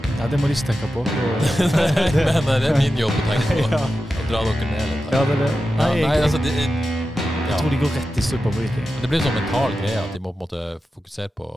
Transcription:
<<
  \new Staff \with { instrumentName = "Picked electric bass" } { \clef bass \time 6/8 \key c \lydian \tempo 4. = 59 c,4. g,4. | a,,4. a,,4. | d,4. a,,4. | e,4. e,4. |
c,4. g,4. | }
  \new DrumStaff \with { instrumentName = "Drums" } \drummode { \time 6/8 <hh bd>8 hh8 hh8 <hh sn>8 hh8 hh8 | <hh bd>8 hh8 hh8 <hh sn>8 hh8 hh8 | <hh bd>8 hh8 hh8 <hh sn>8 hh8 hh8 | <hh bd>8 hh8 hh8 <hh sn>8 hh8 hh8 |
<hh bd>8 hh8 hh8 <hh sn>8 hh8 hh8 | }
>>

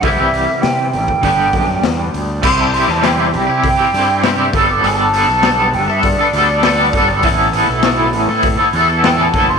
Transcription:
<<
  \new Staff \with { instrumentName = "Flute" } { \time 4/4 \key c \major \tempo 4 = 100 e''4 g''8 g''2 r8 | c'''16 a''16 c'''16 a''16 g''16 e''16 g''8 g''4 r8 e'''16 d'''16 | a''4. g''16 e''16 d''2 | r2. g''16 a''8 c'''16 | }
  \new Staff \with { instrumentName = "Clean electric guitar" } { \time 4/4 \key c \major <c e g e' g'>2 <g, d g b d' g'>2 | <c g c' e' g'>8 <g c' e' g'>16 <c' e' g'>16 <c g c' e' g'>8. <c' e' g'>8 <c' e' g'>16 <g c' e' g'>16 <c' e' g'>16 <c g c' e' g'>8 <g b d' a'>16 <b d' a'>16 | <g b d' a'>8 <g b d' a'>16 <b d' a'>16 <g b d' a'>8. <b d' a'>8 <b d' a'>16 <g b d' a'>16 <b d' a'>16 <g b d' a'>8 <g b d' a'>16 <b d' a'>16 | <a, e b e' a'>8 <e b e' a'>16 <b e' a'>16 <a, e b e' a'>8. <b e' a'>8 <b e' a'>16 <e b e' a'>16 <b e' a'>16 <a, e b e' a'>8 <e b e' a'>16 <e' a'>16 | }
  \new Staff \with { instrumentName = "Fingered electric bass" } { \clef bass \time 4/4 \key c \major c,16 c,8 r16 c8 a,,16 r16 g,,8 fis,8 e,8 d,8 | c,8. e,8. c,16 c8 r16 g,4 g,,8 | g,,8. b,,8. g,,16 g,8 r16 d,4 g,,8 | a,,8. b,,8. a,,16 a,8 r16 e,4 fis,,8 | }
  \new DrumStaff \with { instrumentName = "Drums" } \drummode { \time 4/4 <hho bd>8 hho8 <hho sn>8 hho16 bd16 <hho bd>8 <hho bd>8 <hho sn>8 hho8 | <cymc bd>8 hho16 sn16 <hho sn>8 hho8 <hho bd>8 hho8 <hho sn>8 <hho bd>8 | hho8 hho8 <hho sn>8 hho8 <hho bd>8 hho8 <hho sn>8 <hho bd>8 | <hho bd>8 hho8 <hho sn>8 hho8 <hho bd>8 hho8 <hho sn>8 <hho bd>8 | }
>>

